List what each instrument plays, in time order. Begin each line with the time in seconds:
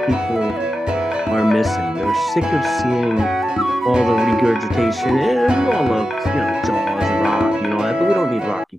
Already playing: bouzouki D3 B3 F#4, flute D5
0.03 bodhran
0.09 bouzouki G#2 E3 B3 E4, flute F#5, bodhran
0.36 flute E5
0.41 bouzouki E3 B3 E4
0.50 flute E5, bodhran
0.57 bouzouki E4, flute C#5
0.62 bouzouki E3 B3
0.73 flute D5, bodhran
0.87 bouzouki G#2 E3 B3 E4, flute E5, bodhran
1.11 bouzouki G#2 E3 B3 E4, flute D5, bodhran
1.19 bodhran
1.27 flute E5, bodhran
1.38 bouzouki E3 B3 E4
1.50 flute D5, bodhran
1.64 bouzouki G#2 E3 B3 E4, flute F#5, bodhran
1.95 bouzouki E3 B3 E4
2.03 flute B5, bodhran
2.15 bouzouki E3 B3 E4
2.28 flute A5
2.41 bouzouki G#2 E3 B3 E4, flute G#5, bodhran
2.64 bouzouki G#2 E3 B3 E4, bodhran
2.79 bodhran
2.90 bouzouki E3 B3 E4
3.03 bodhran
3.11 bodhran
3.17 bouzouki A2 F#3 C#4 F#4, flute G#5, bodhran
3.23 flute F#5
3.43 flute A5
3.48 bouzouki F#3 C#4 F#4
3.56 flute E6, bodhran
3.62 flute C#6
3.67 bouzouki F#3 C#4 F#4
3.81 flute B5
3.89 flute B5
3.94 bouzouki A2 F#3 C#4 F#4, flute A5, bodhran
4.18 bouzouki A2 F#3 C#4 F#4, bodhran
4.32 bodhran
4.44 bouzouki F#3 C#4 F#4
4.56 bodhran
4.63 bodhran
4.70 bouzouki G#2 E3 B3 F#4, flute F#5, bodhran
4.78 flute E5
4.96 flute F#5
5.02 bouzouki E3 B3 F#4
5.09 flute B5, bodhran
5.15 flute A5
5.21 bouzouki E3 B3 F#4
5.35 flute G#5
5.48 bouzouki G#2 E3 B3 F#4, flute F#5, bodhran
5.71 bouzouki G#2 E3 B3 F#4, bodhran
5.86 bodhran
5.97 bouzouki E3 B3 F#4
6.11 flute E5, bodhran
6.18 bodhran
6.24 bouzouki A2 E3 C#4 E4, flute G#5, bodhran
6.49 bodhran
6.54 bouzouki E3 C#4 E4
6.64 flute A5, bodhran
6.74 bouzouki E3 C#4 E4
6.87 bodhran
6.96 flute G#5
7.00 bouzouki A2 E3 C#4 E4, flute A5, bodhran
7.24 bouzouki A2 E3 C#4 E4, bodhran
7.33 bodhran
7.41 bodhran
7.51 bouzouki E3 C#4 E4
7.65 bodhran
7.72 bodhran
7.78 bouzouki A2 E3 C#4 E4, flute F#5
7.83 flute E5
8.10 bouzouki E3 C#4 E4
8.39 bouzouki A2 E3 C#4, flute F#5
8.44 bouzouki E4
8.56 flute G#5